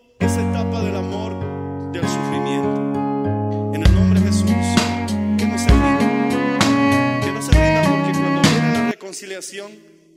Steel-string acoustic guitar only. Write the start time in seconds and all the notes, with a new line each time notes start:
0.20 F#2 F#3 A#3 C#4 A#4
0.52 C#4
0.81 F#3
1.12 A#4
1.41 C#3
2.02 C#3 G#3 C#4 F4 G#4
2.33 F4
2.63 G#3
2.94 G#4
3.24 G#2
3.85 F#2
4.16 F#3
4.47 C#4
4.77 A#4
5.08 C#4
5.38 A#4
5.68 C#3 G#3 C#4 F4 G#4
5.99 G#3
6.30 F4
6.60 A#2
6.91 B2
7.22 C#3
7.52 D#3
7.82 F#3
8.14 D#4
8.44 D#3
8.75 C#3